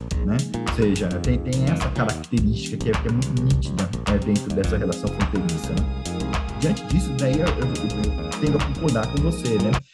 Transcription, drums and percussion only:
0.11 kick loud
0.11 closed hi-hat medium
0.39 open hi-hat loud
0.54 closed hi-hat soft
0.67 kick loud
0.67 clap loud
0.67 closed hi-hat medium
0.82 cross-stick medium
0.82 closed hi-hat soft
0.96 open hi-hat loud
1.11 closed hi-hat soft
1.24 kick loud
1.24 closed hi-hat medium
1.53 open hi-hat loud
1.67 closed hi-hat soft
1.81 kick loud
1.81 clap loud
1.81 closed hi-hat medium
1.96 closed hi-hat soft
2.09 open hi-hat loud
2.24 closed hi-hat soft
2.37 kick loud
2.37 closed hi-hat medium
2.66 open hi-hat loud
2.81 closed hi-hat soft
2.94 kick loud
2.94 clap loud
2.94 closed hi-hat medium
3.09 cross-stick medium
3.09 closed hi-hat soft
3.22 open hi-hat loud
3.37 closed hi-hat soft
3.50 kick loud
3.50 closed hi-hat medium
3.79 clap medium
3.79 open hi-hat loud
3.93 closed hi-hat soft
4.07 kick loud
4.07 clap loud
4.07 closed hi-hat medium
4.22 closed hi-hat soft
4.36 open hi-hat loud
4.50 closed hi-hat soft
4.64 kick loud
4.64 closed hi-hat medium
4.92 open hi-hat loud
5.07 closed hi-hat soft
5.21 kick loud
5.21 clap loud
5.21 closed hi-hat medium
5.35 cross-stick medium
5.35 closed hi-hat soft
5.49 open hi-hat loud
5.64 closed hi-hat soft
5.77 kick loud
5.77 closed hi-hat medium
6.06 open hi-hat loud
6.20 closed hi-hat soft
6.34 kick loud
6.34 clap loud
6.34 closed hi-hat medium
6.49 closed hi-hat soft
6.62 open hi-hat loud
6.77 closed hi-hat soft
6.90 kick loud
6.90 closed hi-hat medium
7.19 open hi-hat loud
7.33 closed hi-hat soft
7.47 kick loud
7.47 clap loud
7.47 closed hi-hat medium
7.62 cross-stick medium
7.62 closed hi-hat soft
7.75 open hi-hat loud
7.90 closed hi-hat soft
8.04 kick loud
8.04 closed hi-hat medium
8.32 clap medium
8.32 open hi-hat loud
8.47 closed hi-hat soft
8.60 kick loud
8.60 clap loud
8.60 closed hi-hat medium
8.75 closed hi-hat soft
8.88 open hi-hat loud
9.03 closed hi-hat soft
9.17 kick loud
9.17 closed hi-hat medium
9.45 open hi-hat loud
9.60 closed hi-hat soft
9.73 kick loud
9.73 clap loud
9.73 closed hi-hat medium

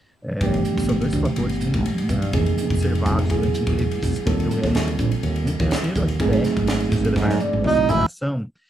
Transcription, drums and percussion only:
0.41 kick medium
0.41 ride medium
0.54 ride soft
0.65 hi-hat pedal medium
0.78 kick medium
0.78 ride soft
0.89 ride medium
1.01 ride soft
1.13 kick medium
1.13 hi-hat pedal medium
1.25 ride soft
1.36 ride medium
1.49 ride soft
1.61 hi-hat pedal medium
1.74 kick medium
1.74 ride medium
1.86 ride medium
1.98 ride medium
2.09 kick medium
2.09 hi-hat pedal medium
2.22 ride medium
2.33 kick medium
2.33 ride medium
2.46 ride soft
2.58 hi-hat pedal medium
2.70 kick medium
2.70 ride soft
2.82 ride medium
2.95 ride soft
3.06 kick medium
3.06 hi-hat pedal medium
3.19 ride soft
3.30 kick medium
3.30 ride medium
3.43 ride soft
3.54 hi-hat pedal medium
3.67 kick medium
3.67 ride soft
3.79 ride medium
3.91 ride soft
4.03 kick medium
4.03 hi-hat pedal medium
4.16 ride soft
4.27 kick medium
4.27 ride medium
4.40 ride soft
4.51 hi-hat pedal medium
4.63 kick medium
4.63 snare soft
4.63 ride soft
4.75 snare medium
4.75 ride medium
4.88 ride soft
4.99 kick medium
4.99 hi-hat pedal medium
5.12 ride medium
5.23 ride medium
5.36 ride soft
5.47 hi-hat pedal medium
5.60 kick medium
5.60 ride medium
5.71 snare medium
5.71 ride medium
5.84 ride medium
5.96 kick medium
5.96 hi-hat pedal medium
6.08 ride medium
6.20 kick medium
6.20 ride medium
6.33 ride soft
6.44 snare soft
6.44 hi-hat pedal medium
6.57 kick medium
6.57 ride soft
6.67 snare medium
6.67 ride medium
6.80 ride medium
6.92 kick medium
6.92 hi-hat pedal medium
7.05 ride medium
7.16 kick medium
7.16 snare soft
7.30 snare soft
7.40 hi-hat pedal medium
7.40 high tom medium
7.53 high tom soft
7.64 mid tom medium
7.77 mid tom medium
7.89 floor tom medium
7.89 hi-hat pedal medium
8.01 floor tom medium

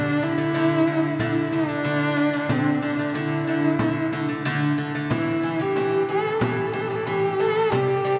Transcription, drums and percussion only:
0.23 frame drum soft
0.56 frame drum medium
0.88 frame drum soft
1.19 frame drum medium
1.51 frame drum soft
1.85 frame drum soft
2.16 frame drum soft
2.49 frame drum medium
3.14 frame drum medium
3.47 frame drum soft
3.79 frame drum medium
4.12 frame drum soft
4.46 frame drum medium
4.79 frame drum soft
5.11 frame drum medium
5.44 frame drum soft
5.76 frame drum medium
6.09 frame drum soft
6.41 frame drum medium
6.74 frame drum soft
7.06 frame drum medium
7.41 frame drum soft
7.72 frame drum medium
8.05 frame drum soft

